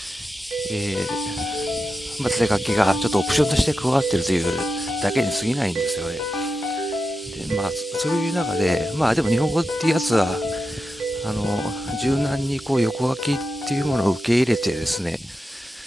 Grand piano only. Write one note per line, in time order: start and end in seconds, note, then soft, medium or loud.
0.95 1.14 B4 medium
1.09 1.28 A5 medium
1.38 1.57 F#5 medium
1.67 1.86 E5 soft
2.69 2.88 B4 medium
2.84 3.03 A5 medium
3.13 3.32 F#5 medium
3.42 3.61 E5 medium
4.44 4.63 B4 medium
4.58 4.78 G5 medium
4.88 5.07 F#5 medium
5.17 5.36 E5 medium
6.19 6.38 B4 medium
6.33 6.53 G5 medium
6.63 6.82 F#5 medium
6.92 7.11 E5 medium
7.94 8.13 B4 medium
8.09 8.28 A5 medium
8.38 8.57 F#5 medium
8.68 8.86 E5 medium
9.69 9.88 B4 medium
9.83 10.02 A5 soft
10.12 10.31 F#5 medium
10.42 10.60 E5 medium
11.44 11.62 B4 medium
11.58 11.77 G5 soft
11.88 12.06 F#5 medium
12.17 12.35 E5 soft
13.19 13.37 B4 medium
13.33 13.52 G5 soft
13.61 13.81 F#5 medium
13.91 14.10 E5 soft
14.94 14.99 B4 medium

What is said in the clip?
えー、まあ、手書きがちょっとオプションとして加わってるというだけに過ぎないんですよね。で、まあ、そういう中で、まあでも日本語っていうやつは、あの、柔軟にこう横書きっていうものを受け入れてですね、